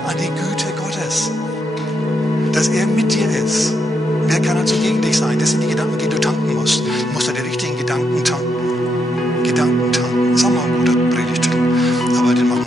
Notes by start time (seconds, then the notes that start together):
Already playing: B2 E3 C#4 G#4 B4 G#5
0.08 D#3 D#4
1.16 A3
1.79 C#4
1.94 F#4
6.90 B2 A4
7.63 E3
8.47 B3
9.18 G#4
11.43 B3
12.01 B5
12.56 D#4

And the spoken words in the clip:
an die Güte Gottes. Dass er mit dir ist. Wer kann also gegen dich sein? Das sind die Gedanken, die du tanken musst. Du musst da die richtigen Gedanken tanken. Gedanken tanken. Ist auch mal ein guter Predigtitel. Aber den machen